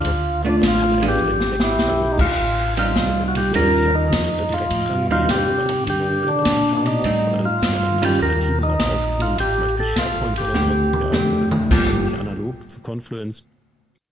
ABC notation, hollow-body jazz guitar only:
X:1
M:4/4
L:1/8
Q:"Swing" 1/4=103
K:Gm
V:1 name="Hollow-body jazz guitar"
z [A,DF]2 [=E,=B,D_A] z4 | z [G,CE]3 [E,G,_DF] z3 | z [G,CE] z6 | [G,CE] z2 [E,G,^CF] z4 |
z4 [D,A,CG] z [D,A,CG]2 | [G,B,FA] z6 z |]